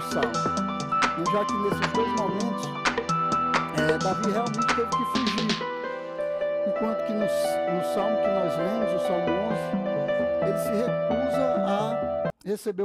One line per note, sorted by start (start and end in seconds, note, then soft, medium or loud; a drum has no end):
0.00 0.10 E2 medium
0.00 0.12 D3 medium
0.00 0.33 E3 medium
0.00 1.90 E3 medium
0.00 1.90 B3 medium
0.00 1.90 G4 medium
0.00 5.57 D5 medium
0.00 0.68 D6 medium
0.00 0.34 E6 medium
0.11 1.01 E2 medium
0.11 1.17 F#6 loud
0.11 closed hi-hat medium
0.23 cross-stick loud
0.34 1.24 E3 medium
0.34 0.91 E6 medium
0.34 open hi-hat medium
0.46 1.23 E2 loud
0.57 1.71 G3 loud
0.57 closed hi-hat medium
0.68 1.48 D6 medium
0.80 1.95 D3 medium
0.80 closed hi-hat medium
0.92 2.05 E6 medium
1.03 1.48 E2 medium
1.03 clap loud
1.03 closed hi-hat medium
1.26 1.70 E3 medium
1.26 2.00 C6 medium
1.26 closed hi-hat medium
1.49 1.93 E2 medium
1.49 2.52 D6 medium
1.49 closed hi-hat medium
1.72 1.94 E2 loud
1.72 1.94 E3 medium
1.72 2.78 F#6 medium
1.83 clap medium
1.94 2.27 E1 loud
1.94 2.85 E2 loud
1.94 2.38 E2 medium
1.94 2.38 D3 medium
1.94 5.57 E3 medium
1.94 2.38 G3 loud
1.94 5.57 B3 medium
1.94 5.57 G4 medium
1.94 2.23 B5 loud
1.94 closed hi-hat medium
2.17 3.08 E3 medium
2.17 3.48 C6 medium
2.17 closed hi-hat medium
2.29 2.84 E1 loud
2.40 3.55 G3 medium
2.40 closed hi-hat medium
2.53 2.75 D6 medium
2.63 3.78 D3 medium
2.63 closed hi-hat medium
2.75 3.54 D6 medium
2.86 3.31 E2 medium
2.86 clap loud
2.86 closed hi-hat medium
2.98 cross-stick medium
3.09 3.53 E3 medium
3.09 3.32 E6 medium
3.09 closed hi-hat medium
3.32 4.09 E1 loud
3.32 3.76 E2 medium
3.32 4.00 E6 medium
3.32 closed hi-hat medium
3.54 3.99 E3 medium
3.54 4.35 D6 medium
3.54 clap loud
3.77 4.68 E2 loud
3.77 4.84 F#6 loud
3.77 closed hi-hat medium
3.89 cross-stick loud
4.01 4.91 E3 medium
4.01 4.58 E6 medium
4.01 open hi-hat medium
4.12 5.11 E1 loud
4.23 5.38 G3 loud
4.23 closed hi-hat medium
4.35 5.13 D6 medium
4.46 5.61 D3 medium
4.46 closed hi-hat medium
4.54 closed hi-hat medium
4.58 5.72 E6 medium
4.58 closed hi-hat medium
4.69 5.14 E2 medium
4.69 clap loud
4.69 closed hi-hat medium
4.92 5.37 E3 medium
4.92 5.67 C6 medium
4.92 closed hi-hat medium
5.14 5.37 E1 loud
5.14 5.61 E2 medium
5.14 6.36 D6 medium
5.14 snare medium
5.14 closed hi-hat medium
5.27 snare medium
5.38 5.61 E3 medium
5.38 snare loud
5.49 snare loud
5.61 12.30 E2 medium
5.61 12.30 E3 medium
5.61 12.30 G4 medium
5.61 5.90 B4 loud
5.61 12.30 D5 medium
5.84 7.81 C5 medium
6.18 6.40 D5 medium
6.41 7.20 D5 medium
6.76 6.98 E5 medium
6.99 7.67 E5 medium
7.21 8.01 D5 medium
7.44 9.04 F#5 loud
7.67 8.24 E5 medium
8.01 8.81 D5 medium
8.24 9.97 E5 medium
8.59 9.33 C5 medium
8.81 9.85 D5 medium
9.04 10.65 F#5 medium
9.27 10.18 E2 medium
9.27 9.56 B4 loud
9.50 10.41 E3 medium
9.50 11.48 C5 medium
9.73 10.88 G3 medium
9.85 10.08 D5 medium
9.96 11.11 D3 medium
10.08 10.87 D5 medium
10.19 10.64 E2 medium
10.42 10.86 E3 medium
10.42 10.65 E5 medium
10.65 11.09 E2 medium
10.65 11.33 E5 medium
10.87 11.32 E3 medium
10.87 11.68 D5 medium
11.10 12.01 E2 loud
11.10 12.30 F#5 loud
11.33 12.23 E3 medium
11.33 11.91 E5 medium
11.57 12.30 G3 loud
11.68 12.30 D5 medium
11.80 12.30 D3 medium
11.91 12.30 E5 medium
12.02 12.30 E2 medium
12.25 12.30 E3 medium
12.25 12.30 C5 medium